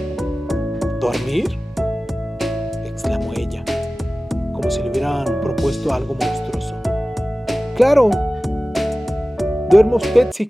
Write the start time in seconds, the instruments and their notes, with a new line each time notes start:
Already playing: fingered electric bass D2, upright piano F#3 A3 D4 F#4 C#5 D5
0.10 upright piano C#5
0.18 fingered electric bass D2, upright piano D4 B4, kick, closed hi-hat
0.49 fingered electric bass A1, upright piano E3 A3 C#4 E4 C#5, kick, closed hi-hat
0.81 fingered electric bass A1, upright piano E4 C#5, kick, closed hi-hat
1.13 fingered electric bass A1, snare, clap, closed hi-hat
1.29 closed hi-hat
1.45 fingered electric bass A1, kick, closed hi-hat
1.77 fingered electric bass A1, upright piano A4 E5, kick, closed hi-hat
2.09 fingered electric bass A1, kick, closed hi-hat
2.40 fingered electric bass A1, upright piano E4 C#5, snare, clap, closed hi-hat
2.73 fingered electric bass A1, closed hi-hat
3.04 fingered electric bass E1, upright piano E3 G#3 B3 G#4 E5, kick, closed hi-hat
3.21 snare
3.36 fingered electric bass E1, kick, closed hi-hat
3.51 closed hi-hat
3.67 fingered electric bass E1, upright piano G#4 E5, snare, clap, closed hi-hat
3.83 closed hi-hat
3.99 fingered electric bass E1, kick, closed hi-hat
4.31 fingered electric bass E1, upright piano E3 G#3 B3, kick, closed hi-hat
4.62 fingered electric bass E1, upright piano F#4 D5, kick, closed hi-hat
4.94 fingered electric bass E1, snare, closed hi-hat
5.10 high tom
5.26 fingered electric bass E1, upright piano E4 C#5, closed hi-hat, mid tom
5.42 floor tom
5.58 fingered electric bass A1, upright piano E3 A3 C#4, kick, crash
5.89 fingered electric bass A1, kick, closed hi-hat
6.21 fingered electric bass A1, upright piano A4 F#5, snare, clap, closed hi-hat
6.37 closed hi-hat
6.53 fingered electric bass A1, kick, closed hi-hat
6.84 fingered electric bass A1, upright piano A4 E5, kick, closed hi-hat
7.17 fingered electric bass A1, kick, closed hi-hat
7.47 fingered electric bass A1, upright piano A4 E5, snare, clap, closed hi-hat
7.81 fingered electric bass A1, closed hi-hat
8.11 fingered electric bass D2, upright piano A4 F#5, kick, closed hi-hat
8.43 fingered electric bass D2, upright piano F#3 A3 D4, kick, closed hi-hat
8.75 fingered electric bass D2, upright piano A4 E5, snare, clap, closed hi-hat
8.92 closed hi-hat
9.08 fingered electric bass D2, kick, closed hi-hat
9.38 fingered electric bass D2, upright piano F#4 D5, kick, closed hi-hat
9.70 fingered electric bass D2, upright piano A4 F#5, kick, closed hi-hat
10.02 fingered electric bass D2, upright piano F#4 C#5, snare, clap, closed hi-hat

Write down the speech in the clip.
¿Dormir? exclamó ella, como si le hubieran propuesto algo monstruoso. Claro. Duerma usted si